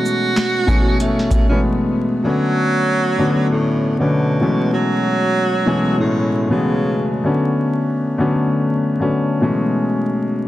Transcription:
Already playing: grand piano B2 E3 F#3 G#3 A3 C#4, tenor saxophone F#4
0.06 shaker
0.37 snare, clap, closed hi-hat
0.66 grand piano B2 E3 F#3 A3 C#4 G#4, kick, shaker
1.00 tenor saxophone A3, closed hi-hat
1.19 snare
1.31 kick, closed hi-hat, shaker
1.49 grand piano B2 E3 F#3 G#3 A3 B3, tenor saxophone C#4
2.24 grand piano D3 F#3 A3 B3 C#4, tenor saxophone F#3
3.18 grand piano D3 F#3 A3 B3 C#4
3.50 tenor saxophone A2
3.99 tenor saxophone B2, grand piano D3 F#3 A3 B3 C#4
4.40 grand piano B2 E3 F#3 G#3 A3 C#4
4.73 tenor saxophone F#3
5.66 grand piano B2 E3 F#3 G#3 A3 C#4
5.99 tenor saxophone A2
6.49 grand piano B2 E3 F#3 G#3 A3 B3, tenor saxophone C#3
7.24 grand piano D3 F#3 A3 B3 C#4
8.18 grand piano D3 F#3 A3 B3 C#4
8.99 grand piano D3 F#3 A3 B3 C#4
9.41 grand piano B2 E3 F#3 G#3 A3 C#4

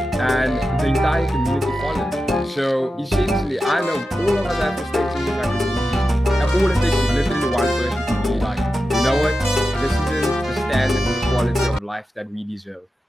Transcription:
Already playing: flute F5
0.12 upright bass G1, upright piano D3 D4 D5, trombone section F3, flute D5, high conga, low agogo, short guiro, claves, maracas
0.29 cowbell, high conga, long guiro, maracas
0.46 upright piano D3 D4 D5, flute F5, high conga, low agogo, maracas
0.62 upright bass C2, trombone section G3, cowbell, high conga, low timbale, low agogo, short guiro, claves, maracas
0.78 upright piano D#3 D#4 D#5, flute G5, cowbell, high conga, short guiro, maracas
0.95 trombone section G3, cowbell, high conga, low agogo, long guiro, claves, maracas
1.12 upright piano G3 G4 A#4, high conga, maracas
1.28 flute A#5, cowbell, high conga, low agogo, short guiro, maracas
1.45 upright bass G1, upright piano F3 F4 G4, trombone section F3, flute A#5, high conga, low agogo, short guiro, maracas
1.61 flute B5, cowbell, high conga, low conga, low agogo, long guiro, claves, maracas
1.79 upright piano F3 F4 G4, high conga, maracas
1.95 upright bass D2, trombone section G3, flute G#5, cowbell, high conga, low timbale, low agogo, short guiro, maracas
2.12 upright piano D3 D4 D5, flute G5, cowbell, short guiro, maracas
2.28 upright bass D2, trombone section F3, upright piano C4 D4 F4, flute G#5, cowbell, high conga, high timbale, long guiro, claves, maracas
2.79 trombone section F3
3.11 upright bass G1, upright piano D4 F4 G4, flute G5, cowbell, high conga, high timbale, long guiro, claves, maracas
3.28 upright bass G1, trombone section G3, upright piano D4 F4 G4, flute G5, cowbell, high conga, high timbale, long guiro, claves, maracas
3.60 trombone section G3, horn section G4 D5, cowbell, high conga, low agogo, long guiro, claves, maracas
3.77 upright piano D#4 D#5 D#6, horn section D#4 C5, high conga, maracas
3.94 cowbell, high conga, low agogo, short guiro, maracas
4.06 horn section C5
4.10 upright bass G1, trombone section F3, upright piano B3 B4 B5, horn section D4 B4, high conga, low agogo, short guiro, maracas
4.27 cowbell, high conga, low conga, low agogo, long guiro, claves, maracas
4.45 horn section B3 G4, upright piano F4 F5 F6, high conga, low conga, maracas
4.60 upright bass D2, trombone section G3, cowbell, high conga, low agogo, short guiro, maracas
4.77 upright piano C4 C5 C6, horn section C4 G4, cowbell, short guiro, maracas
4.93 trombone section F3, upright piano F3 F4 F5, cowbell, high conga, low agogo, long guiro, claves, maracas
5.10 horn section G#3 F4, high conga, maracas
5.27 upright piano G#3 G#4 G#5, cowbell, high conga, low agogo, short guiro, maracas
5.43 upright bass G1, trombone section F3, upright piano D4 D5 D6, horn section F4 D5, high conga, low agogo, short guiro, claves, maracas
5.60 cowbell, high conga, long guiro, maracas
5.76 upright bass B1, upright piano B3 B4 B5, high conga, low agogo, maracas
5.92 upright bass C2, trombone section G3, cowbell, high conga, low agogo, short guiro, claves, maracas
6.09 upright piano A#3 A#4 A#5, cowbell, high conga, short guiro, maracas
6.25 trombone section G3, horn section D#4 A#4, cowbell, low agogo, long guiro, claves, maracas
6.42 upright piano D#3 C5 D#6, horn section D4 A#4, high conga, maracas
6.58 cowbell, high conga, low agogo, short guiro, maracas
6.74 upright bass G1, trombone section F3, upright piano B3 B4 B5, horn section D4 B4, high conga, low agogo, short guiro, maracas
6.92 cowbell, high conga, low conga, low agogo, long guiro, claves, maracas
7.08 upright piano F4 F5 F6, high conga, low conga, maracas
7.25 upright bass D2, trombone section G3, horn section F4 D5, cowbell, high conga, low agogo, short guiro, maracas
7.41 upright piano C4 C5 C6, cowbell, short guiro, maracas
7.49 horn section F4 D5
7.58 upright piano F3 F4 F5, trombone section F3, horn section F4 C5, cowbell, high conga, low agogo, long guiro, claves, maracas
7.75 high conga, maracas
7.91 upright piano G#3 G#4 G#5, horn section G#4 F5, cowbell, high conga, low agogo, short guiro, maracas
8.07 upright bass G1, trombone section F3, upright piano D4 D5 D6, high conga, low agogo, short guiro, claves, maracas
8.24 cowbell, high conga, long guiro, maracas
8.40 upright bass B1, upright piano B3 B4 B5, high conga, low agogo, maracas
8.57 upright bass C2, trombone section G3, cowbell, high conga, low timbale, low agogo, short guiro, claves, maracas
8.74 upright piano A#3 A#4 A#5, cowbell, high conga, short guiro, maracas
8.90 trombone section G3, horn section G4 D5, cowbell, low agogo, long guiro, claves, maracas
9.06 upright piano D#4 D#5 D#6, horn section D#4 C5, high conga, maracas
9.23 cowbell, high conga, low agogo, short guiro, maracas
9.39 upright bass G1, trombone section F3, upright piano B3 B4 B5, horn section D4 B4, high conga, low agogo, short guiro, maracas
9.56 cowbell, high conga, low conga, low agogo, long guiro, claves, maracas
9.73 horn section B3 G4, upright piano F4 F5 F6, high conga, low conga, maracas
9.90 upright bass D2, trombone section G3, cowbell, high conga, low agogo, short guiro, maracas
10.06 upright piano C4 C5 C6, horn section C4 G4, cowbell, high conga, short guiro, maracas
10.22 upright piano F3 F4 F5, trombone section F3, cowbell, high conga, low agogo, long guiro, claves, maracas
10.40 horn section G#3 F4, high conga, maracas
10.56 upright piano G#3 G#4 G#5, cowbell, high conga, low agogo, short guiro, maracas
10.72 upright bass G1, trombone section F3, upright piano D4 D5 D6, horn section F4 D5, high conga, low agogo, short guiro, claves, maracas
10.89 cowbell, high conga, long guiro, maracas
11.05 upright bass B1, upright piano B3 B4 B5, high conga, low agogo, maracas
11.22 upright bass C2, trombone section G3, cowbell, high conga, low agogo, short guiro, claves, maracas
11.38 upright piano A#3 A#4 A#5, cowbell, high conga, short guiro, maracas
11.55 trombone section G3, horn section D#4 A#4, cowbell, low agogo, long guiro, claves, maracas
11.72 upright piano D#3 C5 D#6, horn section D4 A#4, high conga, maracas

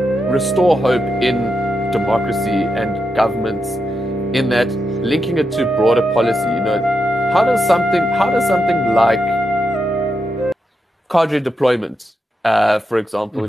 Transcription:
Already playing: harmonium C2 G2, native american-style wooden flute C5
0.23 native american-style wooden flute D#5
0.87 native american-style wooden flute F5
5.52 native american-style wooden flute D#5
6.23 native american-style wooden flute F5
6.82 native american-style wooden flute F5
9.75 native american-style wooden flute D#5
10.38 native american-style wooden flute C5

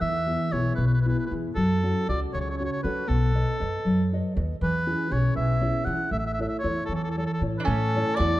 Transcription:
0.00 upright bass E2, nylon-string guitar E3, oboe E5
0.26 nylon-string guitar B3 E4 G#4
0.52 upright bass B1, nylon-string guitar B3 E4 G#4, oboe C#5
0.75 upright bass B1, nylon-string guitar B2, oboe B4
0.87 oboe B4
0.94 oboe B4
1.01 oboe B4
1.05 nylon-string guitar B3 E4 G#4, oboe B4
1.19 oboe B4
1.26 oboe B4
1.30 upright bass E2, nylon-string guitar B3 E4 G#4
1.55 upright bass F#2, nylon-string guitar F#3, oboe A4
1.83 nylon-string guitar C#4 F#4 A4
2.09 upright bass C#2, nylon-string guitar C#4 F#4 A4, oboe D5
2.33 upright bass C#2, nylon-string guitar C#3, oboe C#5
2.41 oboe C#5
2.50 oboe C#5
2.57 nylon-string guitar C#4 F#4 A4, oboe C#5
2.65 oboe C#5
2.73 oboe C#5
2.83 upright bass F#3, nylon-string guitar C#4 F#4 A4, oboe B4
3.07 upright bass B1, nylon-string guitar B3, oboe A4
3.35 nylon-string guitar A4 B4 D#5
3.60 upright bass F#2, nylon-string guitar A4 B4 D#5
3.85 upright bass F#2, nylon-string guitar F#3
4.13 nylon-string guitar A4 B4 D#5
4.36 upright bass D#2, nylon-string guitar A4 B4 D#5
4.61 upright bass E2, nylon-string guitar E3, oboe B4
4.86 nylon-string guitar C#4 E4 G#4
5.10 upright bass B1, nylon-string guitar C#4 E4 G#4, oboe C#5
5.35 upright bass B1, nylon-string guitar B2, oboe E5
5.61 nylon-string guitar C#4 E4 G#4
5.85 upright bass E3, nylon-string guitar C#4 E4 G#4, oboe F#5
6.11 upright bass A1, nylon-string guitar A3, oboe E5
6.19 oboe E5
6.26 oboe E5
6.34 oboe E5
6.39 nylon-string guitar E4 A4 C#5, oboe E5
6.48 oboe E5
6.59 oboe C#5
6.64 upright bass E2, nylon-string guitar E4 A4 C#5
6.86 upright bass E2, oboe A4
6.92 nylon-string guitar E3, oboe A4
7.04 oboe A4
7.11 oboe A4
7.16 nylon-string guitar E4 A4 C#5, oboe A4
7.27 oboe A4
7.33 oboe A4
7.41 upright bass A2, nylon-string guitar E4 A4 C#5
7.58 mandolin D4, oboe B4
7.64 upright bass A2, nylon-string guitar A3, mandolin C#4, oboe A4
7.95 nylon-string guitar E4 A4 C#5
8.16 nylon-string guitar E4 A4, mandolin F#4, oboe D5
8.20 upright bass E2, nylon-string guitar C#5

